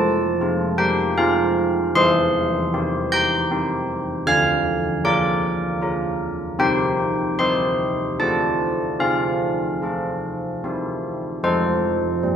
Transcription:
0.00 0.39 F3 medium
0.00 0.76 A4 medium
0.00 0.75 A5 loud
0.41 1.13 C4 medium
0.41 1.14 F4 medium
0.78 1.15 G4 medium
0.78 1.15 G5 loud
1.18 1.93 C4 medium
1.18 1.93 F4 medium
1.18 1.93 F5 loud
1.95 2.72 E3 medium
1.95 3.10 C5 loud
1.95 3.09 C6 loud
2.74 3.48 C4 medium
2.74 3.48 G4 medium
3.12 4.24 G5 loud
3.12 4.23 G6 loud
3.51 4.24 C4 medium
3.51 4.24 G4 medium
4.27 5.02 D3 medium
4.27 5.01 F5 medium
4.27 5.02 F6 loud
5.04 5.78 F4 medium
5.04 5.78 A#4 medium
5.04 6.18 D5 medium
5.04 6.17 D6 medium
5.81 6.56 F4 medium
5.81 6.56 A#4 medium
6.59 7.37 C4 medium
6.59 7.36 G4 medium
6.59 7.36 G5 loud
7.39 8.15 E4 soft
7.39 8.15 G4 medium
7.39 8.16 C5 medium
7.39 8.16 C6 medium
8.19 8.99 D4 medium
8.19 8.97 F4 soft
8.19 8.98 A4 medium
8.19 8.98 A5 medium
9.00 9.80 C4 medium
9.00 9.81 F4 medium
9.00 10.59 F5 medium
9.82 10.59 F4 soft
9.82 10.60 A4 soft
10.64 11.42 C4 medium
10.64 11.40 E4 soft
10.64 11.41 G4 soft
11.43 12.06 F3 medium
11.43 12.35 A4 medium
11.43 12.35 C5 loud
12.23 12.35 G3 medium

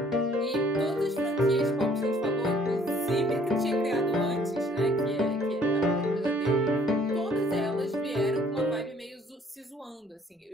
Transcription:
0.00 0.18 D3 medium
0.00 0.19 D4 medium
0.00 0.11 D5 medium
0.12 0.40 A#3 loud
0.12 0.40 D5 loud
0.33 0.61 A#4 medium
0.33 0.61 C5 medium
0.54 0.82 D3 medium
0.54 0.82 D4 loud
0.54 0.82 G4 medium
0.75 1.03 D#3 loud
0.75 1.03 G4 medium
0.75 1.03 D5 medium
0.96 1.24 G3 medium
0.96 1.24 A#4 medium
1.17 1.45 D4 loud
1.17 1.45 D5 medium
1.38 1.66 C3 loud
1.38 1.66 G4 loud
1.38 1.67 A#4 medium
1.59 1.88 D3 medium
1.59 1.88 D4 medium
1.59 1.80 D5 medium
1.81 2.09 A3 medium
1.81 4.94 F4 medium
1.81 2.09 D5 loud
2.02 2.30 A4 medium
2.02 2.30 C5 medium
2.23 2.51 D3 medium
2.23 2.51 D4 loud
2.23 2.51 G4 medium
2.45 2.72 F3 loud
2.45 2.72 G4 medium
2.45 2.72 D5 medium
2.65 2.93 G3 medium
2.65 2.93 A4 medium
2.87 3.15 D4 medium
2.87 3.15 D5 medium
3.08 3.36 C3 medium
3.08 3.36 G4 medium
3.08 3.36 A4 medium
3.29 3.57 D3 medium
3.29 3.57 D4 medium
3.29 3.49 D5 medium
3.50 3.78 A3 medium
3.50 3.78 D5 medium
3.72 3.99 A4 medium
3.72 3.99 C5 medium
3.92 4.20 D3 medium
3.92 4.20 D4 medium
3.92 4.20 G4 medium
4.14 4.41 F3 loud
4.14 4.41 G4 medium
4.14 4.42 D5 medium
4.35 4.62 G3 medium
4.35 4.63 A4 medium
4.56 4.83 D4 medium
4.56 4.84 D5 medium
4.77 5.05 C3 medium
4.77 5.05 G4 medium
4.77 5.05 A4 medium
4.98 5.26 D3 medium
4.98 5.26 D4 medium
4.98 5.18 D5 medium
5.19 5.47 A3 medium
5.19 5.47 D5 loud
5.41 5.68 A4 medium
5.41 5.68 C5 medium
5.61 5.89 D3 medium
5.61 5.89 D4 loud
5.61 5.89 G4 medium
5.82 6.10 F3 loud
5.82 6.10 G4 medium
5.82 6.10 D5 medium
6.04 6.31 G3 medium
6.04 6.31 A4 medium
6.24 6.53 D4 loud
6.24 6.52 D5 medium
6.45 6.74 C3 loud
6.45 6.73 G4 loud
6.45 6.74 A4 loud
6.67 6.95 D3 medium
6.67 6.95 D4 medium
6.67 6.87 D5 medium
6.88 7.16 A3 loud
6.88 7.16 D5 medium
7.09 7.37 A4 medium
7.09 7.37 C5 medium
7.31 7.58 D3 medium
7.31 7.58 D4 medium
7.31 7.58 G4 medium
7.51 7.79 F3 medium
7.51 7.79 G4 medium
7.51 7.79 D5 medium
7.72 8.00 G3 medium
7.72 8.00 A4 medium
7.94 8.21 D4 medium
7.94 8.21 D5 medium
8.15 8.43 C3 medium
8.15 8.43 G4 medium
8.15 8.43 A4 medium
8.36 8.64 D3 medium
8.36 8.64 D4 medium
8.36 8.64 D5 medium
8.57 8.77 D#3 medium
8.57 8.77 D#4 loud
8.57 8.77 C5 medium

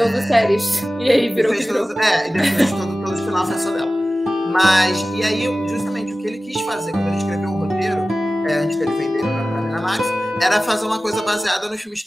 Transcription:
0.03 1.18 G2 medium
0.43 1.95 B4 soft
0.82 2.29 D4 soft
1.19 muted steel-string acoustic guitar stroke medium
1.96 2.29 A4 soft
2.34 3.45 G2 medium
2.72 4.25 G4 medium
3.10 3.49 E4 soft
3.47 4.64 E4 medium
3.47 muted steel-string acoustic guitar stroke medium
4.26 4.63 G4 medium
4.26 4.59 A4 soft
4.63 5.79 G2 medium
4.63 9.24 G3 soft
4.63 5.02 D4 soft
4.63 5.39 B4 medium
5.03 6.90 D4 soft
5.41 6.55 B4 medium
5.79 muted steel-string acoustic guitar stroke medium
6.55 6.93 A4 medium
6.94 8.07 G2 medium
6.94 8.47 G4 medium
7.70 8.09 F#4 medium
8.09 9.24 E4 medium
8.09 muted steel-string acoustic guitar stroke medium
8.87 9.22 G4 medium
9.22 10.35 A2 medium
9.22 11.45 A3 soft
9.22 11.45 C4 soft
9.22 9.60 E4 soft
9.22 9.98 B4 medium
9.61 11.45 E4 soft
9.99 11.12 B4 medium
10.36 muted steel-string acoustic guitar stroke medium
11.13 11.45 A4 medium

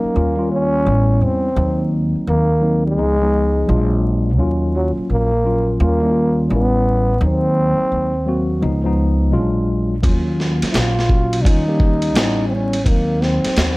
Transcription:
0.00 0.15 F#3 medium
0.00 0.14 A#3 medium
0.00 0.51 A#3 medium
0.00 0.14 C#4 medium
0.00 0.16 D#4 medium
0.00 muted upright bass stroke soft
0.14 0.83 D#2 medium
0.14 0.34 G3 medium
0.14 0.34 A#3 medium
0.14 0.34 C#4 medium
0.14 0.35 F4 medium
0.37 0.83 G3 medium
0.37 0.85 A#3 medium
0.37 0.85 C#4 medium
0.37 0.86 F4 medium
0.52 1.25 C#4 loud
0.85 1.20 A1 medium
0.85 1.47 G3 medium
0.85 1.47 B3 medium
0.85 1.47 C#4 medium
0.85 1.48 E4 medium
1.21 1.55 E2 medium
1.21 1.93 C4 medium
1.56 2.12 D#2 loud
1.56 2.47 F#3 medium
1.56 2.47 A#3 medium
1.56 2.48 C4 medium
1.56 2.48 D#4 medium
2.15 muted upright bass stroke soft
2.27 2.98 D#2 medium
2.27 2.82 A#3 medium
2.61 2.97 F#3 medium
2.61 2.97 A#3 medium
2.61 2.98 C4 medium
2.61 2.98 D#4 medium
2.87 4.00 G#3 loud
2.97 3.65 C#2 loud
2.97 3.16 F3 medium
2.97 3.17 G#3 medium
2.97 3.17 B3 medium
2.97 3.17 D#4 medium
3.20 3.68 F3 medium
3.20 3.67 G#3 medium
3.20 3.69 B3 medium
3.20 3.69 D#4 medium
3.67 4.39 A#1 loud
3.67 4.29 F#3 medium
3.67 4.30 G#3 medium
3.67 4.30 D4 medium
3.67 4.30 F4 medium
4.38 4.95 D#2 loud
4.38 5.29 F#3 medium
4.38 5.30 A#3 medium
4.38 5.30 C#4 medium
4.38 5.30 F4 medium
4.76 4.91 F#3 medium
4.98 muted upright bass stroke soft
5.10 5.77 A#1 medium
5.10 5.77 A#3 medium
5.44 5.80 F#3 medium
5.44 5.79 A#3 medium
5.44 5.79 C#4 medium
5.44 5.81 F4 medium
5.79 6.47 D#2 loud
5.79 5.99 G3 medium
5.79 5.99 A#3 medium
5.79 6.48 A#3 medium
5.79 5.99 C#4 medium
5.79 6.00 F4 medium
6.03 6.48 G3 medium
6.03 6.51 A#3 medium
6.03 6.50 C#4 medium
6.03 6.08 E4 medium
6.11 6.55 F4 medium
6.50 7.18 A1 medium
6.50 7.12 G3 medium
6.50 7.12 B3 medium
6.50 7.12 C#4 medium
6.50 7.13 E4 medium
6.54 7.19 B3 medium
7.20 7.77 D#2 loud
7.20 8.12 F#3 medium
7.20 8.12 A#3 medium
7.20 8.13 C4 medium
7.20 8.13 D#4 medium
7.25 8.60 C4 loud
7.80 muted upright bass stroke soft
7.92 8.59 D#2 medium
8.26 8.62 F#3 medium
8.26 8.62 A#3 medium
8.26 8.63 C4 medium
8.26 8.63 F#4 medium
8.61 9.33 C#2 medium
8.61 8.81 F3 medium
8.61 8.81 G#3 medium
8.61 8.81 B3 medium
8.61 8.82 D#4 medium
8.84 9.32 F3 medium
8.84 9.31 G#3 medium
8.84 9.33 B3 medium
8.84 9.33 D#4 loud
9.31 10.00 A#1 loud
9.31 9.94 F#3 medium
9.31 9.94 G#3 medium
9.31 9.42 C#4 medium
9.31 9.95 F4 loud
9.39 9.98 D4 medium
10.02 10.59 D#2 loud
10.02 10.11 F3 medium
10.02 10.94 A#3 medium
10.02 10.95 C#4 medium
10.02 10.95 F4 medium
10.02 kick medium
10.02 ride medium
10.08 10.97 F#3 medium
10.40 snare soft
10.62 muted upright bass stroke soft
10.62 snare soft
10.62 ride medium
10.71 11.45 A#1 medium
10.71 10.79 E4 medium
10.71 hi-hat pedal medium
10.71 ride medium
10.75 11.44 F4 medium
10.75 snare medium
10.99 snare soft
11.08 11.44 F#3 medium
11.08 11.43 A#3 medium
11.08 11.44 C#4 medium
11.08 11.45 F#4 medium
11.08 kick medium
11.33 ride medium
11.42 12.15 D#2 medium
11.42 11.63 G3 medium
11.42 11.63 A#3 medium
11.42 11.64 C#4 medium
11.42 11.49 D4 medium
11.42 11.64 F4 medium
11.42 kick medium
11.42 ride medium
11.48 12.47 D#4 medium
11.67 12.13 G3 medium
11.67 12.15 A#3 medium
11.67 12.14 C#4 medium
11.67 12.16 G4 medium
11.80 kick medium
12.02 ride soft
12.14 12.82 A1 medium
12.14 12.76 G3 medium
12.14 12.77 B3 medium
12.14 12.77 C#4 medium
12.14 12.77 E4 medium
12.14 snare loud
12.14 hi-hat pedal soft
12.14 ride medium
12.48 12.55 C4 medium
12.54 12.86 C#4 medium
12.73 ride soft
12.84 13.41 D#2 medium
12.84 13.76 F#3 medium
12.84 13.76 A#3 medium
12.84 12.90 C4 medium
12.84 13.77 C4 medium
12.84 13.77 D#4 medium
12.84 kick loud
12.84 ride medium
12.88 13.25 A#3 medium
13.22 13.77 C4 medium
13.22 snare soft
13.44 muted upright bass stroke soft
13.44 snare soft
13.44 ride medium
13.56 13.77 D#2 medium
13.56 snare loud
13.56 hi-hat pedal medium
13.56 ride medium

